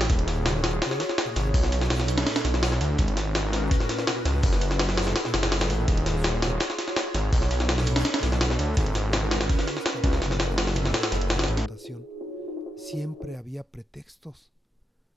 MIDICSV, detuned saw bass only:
0, 0, Header, 1, 2, 480
1, 0, Start_track
1, 0, Key_signature, -6, "minor"
1, 0, Tempo, 361446
1, 130, Time_signature, 4, 2, 24, 8
1, 17730, End_track
2, 0, Start_track
2, 0, Title_t, "Detuned saw bass"
2, 0, Program_c, 0, 39
2, 129, Note_on_c, 0, 27, 99
2, 1071, Note_off_c, 0, 27, 0
2, 1809, Note_on_c, 0, 32, 90
2, 2026, Note_off_c, 0, 32, 0
2, 2048, Note_on_c, 0, 35, 99
2, 2990, Note_off_c, 0, 35, 0
2, 3249, Note_on_c, 0, 35, 89
2, 3711, Note_off_c, 0, 35, 0
2, 3730, Note_on_c, 0, 38, 94
2, 3946, Note_off_c, 0, 38, 0
2, 3969, Note_on_c, 0, 32, 102
2, 4911, Note_off_c, 0, 32, 0
2, 5648, Note_on_c, 0, 37, 92
2, 5866, Note_off_c, 0, 37, 0
2, 5890, Note_on_c, 0, 30, 99
2, 6831, Note_off_c, 0, 30, 0
2, 7091, Note_on_c, 0, 30, 88
2, 7323, Note_off_c, 0, 30, 0
2, 7331, Note_on_c, 0, 30, 89
2, 7574, Note_on_c, 0, 33, 96
2, 7594, Note_off_c, 0, 30, 0
2, 7789, Note_off_c, 0, 33, 0
2, 7810, Note_on_c, 0, 27, 97
2, 8751, Note_off_c, 0, 27, 0
2, 9489, Note_on_c, 0, 32, 93
2, 9706, Note_off_c, 0, 32, 0
2, 9729, Note_on_c, 0, 35, 100
2, 10671, Note_off_c, 0, 35, 0
2, 10930, Note_on_c, 0, 35, 89
2, 11391, Note_off_c, 0, 35, 0
2, 11410, Note_on_c, 0, 38, 94
2, 11627, Note_off_c, 0, 38, 0
2, 11649, Note_on_c, 0, 32, 102
2, 12591, Note_off_c, 0, 32, 0
2, 13329, Note_on_c, 0, 37, 92
2, 13546, Note_off_c, 0, 37, 0
2, 13569, Note_on_c, 0, 30, 100
2, 14511, Note_off_c, 0, 30, 0
2, 14769, Note_on_c, 0, 30, 89
2, 15231, Note_off_c, 0, 30, 0
2, 15251, Note_on_c, 0, 33, 91
2, 15467, Note_off_c, 0, 33, 0
2, 17730, End_track
0, 0, End_of_file